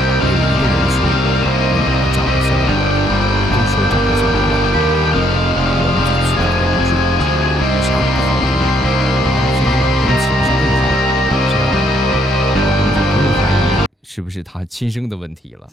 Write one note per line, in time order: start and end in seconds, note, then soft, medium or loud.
0.00 0.20 C2 medium
0.00 0.21 C3 medium
0.00 0.23 G3 loud
0.00 0.63 A#3 medium
0.00 0.22 C4 medium
0.00 1.03 C4 medium
0.00 2.64 C4 medium
0.00 2.64 D#4 medium
0.00 1.86 G4 medium
0.00 5.10 G4 medium
0.00 5.11 A#4 medium
0.00 0.22 C5 medium
0.00 0.09 G5 medium
0.10 0.17 G5 medium
0.21 0.62 C2 loud
0.21 2.27 C3 medium
0.21 0.62 C3 loud
0.21 0.64 G3 loud
0.21 0.63 C4 loud
0.21 0.63 D#5 loud
0.21 0.28 F5 medium
0.28 0.35 F5 medium
0.36 0.43 F5 medium
0.43 0.50 F5 medium
0.51 0.58 F5 medium
0.58 0.64 F5 medium
0.63 1.03 C2 medium
0.63 1.03 C3 medium
0.63 1.04 G3 loud
0.63 1.44 A#3 medium
0.63 1.04 C4 loud
0.63 1.45 D5 medium
0.63 0.72 F5 medium
0.74 0.81 F5 medium
0.82 0.88 F5 medium
0.88 0.96 F5 medium
0.96 1.03 F5 medium
1.03 1.44 C2 loud
1.03 1.45 C3 medium
1.03 1.45 G3 medium
1.03 1.85 C4 medium
1.03 1.46 C4 loud
1.03 1.11 F5 medium
1.11 1.17 F5 medium
1.18 1.25 F5 medium
1.26 1.33 F5 medium
1.33 1.41 F5 medium
1.42 1.85 C2 loud
1.42 2.69 A#3 medium
1.42 2.26 C5 medium
1.42 1.50 D#5 medium
1.42 1.49 F5 medium
1.46 1.86 C3 medium
1.46 1.86 G3 medium
1.46 1.87 C4 loud
1.51 1.57 D#5 medium
1.58 1.65 D#5 medium
1.66 1.73 D#5 medium
1.73 1.80 D#5 medium
1.81 1.88 D#5 medium
1.86 2.26 C2 medium
1.86 2.26 C3 medium
1.86 2.26 G3 medium
1.86 2.68 C4 medium
1.86 2.27 C4 medium
1.86 1.95 D#5 medium
1.95 2.03 D#5 medium
2.03 2.10 D#5 medium
2.11 2.18 D#5 medium
2.19 2.26 D#5 medium
2.26 2.67 C2 medium
2.26 2.66 C3 medium
2.26 2.66 G3 loud
2.26 2.66 C4 loud
2.26 2.68 G4 medium
2.26 2.68 C5 medium
2.26 2.33 D#5 medium
2.34 2.40 D#5 medium
2.41 2.48 D#5 medium
2.50 2.56 D#5 medium
2.56 2.64 D#5 medium
2.64 4.73 G2 medium
2.64 3.08 G2 loud
2.64 3.08 D3 loud
2.64 3.09 D5 medium
2.64 2.72 D#5 medium
2.64 2.75 G5 loud
2.69 3.08 G1 loud
2.69 3.09 G3 loud
2.69 5.13 D4 medium
2.69 7.57 F5 medium
2.76 2.83 G5 medium
2.83 2.90 G5 medium
2.90 2.97 G5 medium
2.97 3.05 G5 medium
3.05 3.50 G2 medium
3.05 3.90 A#3 medium
3.05 3.13 G5 medium
3.10 3.49 G1 medium
3.10 3.50 D3 medium
3.10 3.51 G3 medium
3.10 3.92 C5 medium
3.10 3.20 G5 loud
3.21 3.28 G5 medium
3.28 3.35 G5 medium
3.36 3.43 G5 medium
3.44 3.50 G5 medium
3.50 3.90 G1 loud
3.50 3.90 G2 medium
3.50 3.91 D3 loud
3.50 3.91 G3 loud
3.50 4.32 D4 medium
3.50 3.58 G5 medium
3.58 3.66 G5 medium
3.67 3.73 G5 medium
3.73 3.81 G5 medium
3.82 3.90 G5 medium
3.90 4.31 G1 loud
3.90 4.31 G2 medium
3.90 4.32 D3 loud
3.90 4.32 G3 loud
3.90 5.15 A#3 medium
3.90 4.72 A#4 medium
3.90 3.97 G5 loud
3.97 4.04 G5 medium
4.04 4.12 G5 medium
4.12 4.20 G5 medium
4.20 4.27 G5 medium
4.27 4.35 G5 medium
4.32 4.73 G1 medium
4.32 4.72 G2 medium
4.32 4.73 D3 loud
4.32 4.73 G3 loud
4.32 5.15 D4 medium
4.32 4.43 G5 medium
4.44 4.50 G5 medium
4.51 4.57 G5 medium
4.58 4.65 G5 medium
4.65 4.72 G5 medium
4.72 5.14 D#2 medium
4.72 5.12 G2 medium
4.72 5.12 D3 loud
4.72 5.12 G3 loud
4.72 5.15 G4 medium
4.72 5.15 A#4 medium
4.72 4.80 G5 medium
4.80 4.88 G5 medium
4.88 4.94 G5 medium
4.95 5.02 G5 medium
5.03 5.11 G5 medium
5.13 5.55 F1 loud
5.13 5.55 F2 loud
5.13 7.20 F2 medium
5.13 5.55 C3 loud
5.13 5.56 F3 loud
5.13 12.50 D#4 medium
5.13 7.59 G#4 medium
5.13 10.04 C5 medium
5.13 5.56 D#5 medium
5.13 5.20 F5 loud
5.20 5.28 F5 medium
5.29 5.36 F5 medium
5.37 5.43 F5 medium
5.44 5.50 F5 medium
5.51 5.57 F5 medium
5.55 5.96 F1 medium
5.55 5.96 F2 medium
5.55 5.97 C3 medium
5.55 5.97 F3 medium
5.55 6.37 G#3 medium
5.55 6.38 D5 medium
5.55 5.65 F5 loud
5.66 5.72 F5 medium
5.73 5.80 F5 loud
5.81 5.89 F5 medium
5.89 5.94 F5 medium
5.95 6.37 F1 medium
5.95 6.36 F2 medium
5.95 6.37 C3 loud
5.95 6.37 F3 loud
5.95 6.78 C4 medium
5.95 6.02 F5 medium
6.02 6.09 F5 medium
6.10 6.17 F5 medium
6.18 6.25 F5 medium
6.25 6.33 F5 medium
6.33 6.36 F5 medium
6.33 6.44 G#5 loud
6.37 6.78 F1 loud
6.37 6.77 F2 medium
6.37 6.78 C3 medium
6.37 6.78 F3 loud
6.37 7.61 G#3 medium
6.37 7.18 C5 medium
6.46 6.51 G#5 medium
6.52 6.58 G#5 medium
6.59 6.66 G#5 medium
6.68 6.74 G#5 loud
6.74 6.81 G#5 medium
6.78 7.18 F1 medium
6.78 7.17 F2 medium
6.78 7.18 C3 medium
6.78 7.18 F3 medium
6.78 8.04 C4 medium
6.78 6.88 G#5 loud
6.89 6.96 G#5 medium
6.96 7.03 G#5 medium
7.04 7.11 G#5 medium
7.11 7.19 G#5 medium
7.19 7.60 D2 loud
7.19 7.58 F2 medium
7.19 7.58 C3 medium
7.19 7.58 F3 loud
7.19 7.61 G#4 medium
7.19 7.27 G#5 medium
7.27 7.34 G#5 medium
7.35 7.42 G#5 medium
7.42 7.48 G#5 medium
7.49 7.56 G#5 medium
7.57 9.66 C3 medium
7.57 8.02 C3 loud
7.57 8.02 G3 medium
7.57 8.02 C4 loud
7.57 7.65 G#5 medium
7.61 8.01 C2 loud
7.61 13.86 A#4 medium
7.61 8.02 D#5 medium
7.61 12.51 G5 medium
7.61 7.69 C6 loud
7.69 7.76 C6 medium
7.76 7.84 C6 loud
7.85 7.92 C6 medium
7.92 7.99 C6 loud
8.00 8.42 C2 medium
8.00 8.43 C3 medium
8.00 8.43 G3 medium
8.00 8.82 A#3 medium
8.00 8.43 C4 medium
8.00 8.07 C6 medium
8.08 8.15 C6 loud
8.15 8.22 C6 medium
8.23 8.29 C6 loud
8.30 8.37 C6 medium
8.38 9.23 C4 medium
8.38 8.45 C6 loud
8.43 8.82 C2 medium
8.43 8.83 C3 loud
8.43 8.85 G3 medium
8.43 8.84 C4 loud
8.43 8.53 C6 medium
8.54 8.60 C6 medium
8.61 8.68 C6 medium
8.69 8.75 C6 medium
8.75 8.83 C6 medium
8.83 9.24 C2 loud
8.83 9.24 C3 medium
8.83 9.26 G3 medium
8.83 10.48 A#3 medium
8.83 9.25 C4 loud
8.83 9.64 C5 medium
8.83 8.93 C6 loud
8.93 9.00 C6 medium
9.01 9.09 C6 medium
9.10 9.17 C6 medium
9.17 9.24 C6 medium
9.24 9.65 C2 medium
9.24 9.66 C3 medium
9.24 9.66 G3 medium
9.24 10.89 C4 medium
9.24 9.66 C4 medium
9.24 9.32 C6 medium
9.32 9.40 C6 loud
9.40 9.48 C6 medium
9.49 9.56 C6 loud
9.57 9.63 C6 medium
9.64 10.06 C2 loud
9.64 10.05 C3 medium
9.64 10.07 G3 medium
9.64 10.07 C4 loud
9.64 11.71 G4 medium
9.64 10.07 C5 medium
9.64 9.71 C6 loud
9.73 9.80 C6 medium
9.80 9.87 C6 medium
9.88 9.96 C6 medium
9.96 10.04 C6 medium
10.07 10.47 C2 loud
10.07 10.48 C3 loud
10.07 12.13 C3 medium
10.07 10.49 G3 loud
10.07 10.48 C4 loud
10.07 13.86 C5 medium
10.07 10.49 D#5 loud
10.07 10.15 A#5 loud
10.16 10.23 A#5 medium
10.25 10.32 A#5 medium
10.33 10.39 A#5 medium
10.39 10.47 A#5 loud
10.48 10.88 C2 medium
10.48 10.89 C3 medium
10.48 10.90 G3 loud
10.48 11.30 A#3 medium
10.48 10.90 C4 loud
10.48 11.31 D5 medium
10.48 10.56 A#5 medium
10.56 10.64 A#5 loud
10.64 10.70 A#5 medium
10.71 10.78 A#5 loud
10.80 10.87 A#5 medium
10.87 11.29 C2 loud
10.87 11.30 C3 medium
10.87 11.31 G3 loud
10.87 11.71 C4 medium
10.87 11.31 C4 loud
10.87 10.94 A#5 medium
10.95 11.02 A#5 medium
11.03 11.10 A#5 medium
11.12 11.18 A#5 medium
11.19 11.26 A#5 medium
11.31 11.70 C2 loud
11.31 11.71 C3 medium
11.31 11.72 G3 medium
11.31 12.54 A#3 medium
11.31 11.73 C4 loud
11.31 12.12 C5 medium
11.31 11.39 D#5 loud
11.40 11.48 D#5 medium
11.48 11.56 D#5 medium
11.57 11.64 D#5 medium
11.64 11.71 D#5 medium
11.72 12.12 C2 loud
11.72 12.12 C3 medium
11.72 12.13 G3 loud
11.72 12.54 C4 medium
11.72 12.14 C4 loud
11.72 11.80 D#5 medium
11.81 11.88 D#5 medium
11.88 11.96 D#5 medium
11.96 12.03 D#5 medium
12.03 12.11 D#5 medium
12.12 12.53 C2 loud
12.12 12.52 C3 medium
12.12 12.52 G3 loud
12.12 12.52 C4 medium
12.12 12.54 G4 medium
12.12 12.54 C5 medium
12.12 12.19 D#5 medium
12.19 12.26 D#5 medium
12.27 12.34 D#5 medium
12.34 12.42 D#5 medium
12.42 12.50 D#5 medium
12.50 13.86 F4 medium
12.50 12.58 D#5 medium
12.50 13.86 G5 loud
12.54 12.94 G1 loud
12.54 13.86 G2 medium
12.54 12.94 G2 loud
12.54 12.95 D3 loud
12.54 12.95 G3 loud
12.54 12.95 D5 loud
12.54 12.63 G5 loud
12.64 12.71 G5 medium
12.72 12.78 G5 medium
12.79 12.86 G5 medium
12.87 12.95 G5 medium
12.95 13.35 G1 loud
12.95 13.36 G2 medium
12.95 13.37 D3 medium
12.95 13.37 G3 loud
12.95 13.76 A#3 medium
12.95 13.77 C5 medium
12.95 13.01 G5 medium
13.02 13.10 G5 loud
13.12 13.18 G5 medium
13.18 13.26 G5 loud
13.26 13.34 G5 medium
13.34 13.76 G1 loud
13.34 13.77 G2 medium
13.34 13.77 D3 loud
13.34 13.86 D4 medium
13.34 13.41 G5 medium
13.38 13.77 G3 loud
13.38 13.49 G5 medium
13.50 13.58 G5 medium
13.58 13.66 G5 medium
13.66 13.73 G5 medium
13.74 13.86 A#3 medium
13.74 13.86 A#4 medium
13.74 13.78 G5 medium
13.78 13.86 G1 loud
13.78 13.86 G2 medium
13.78 13.86 D3 loud
13.78 13.86 G3 loud
13.78 13.85 F5 loud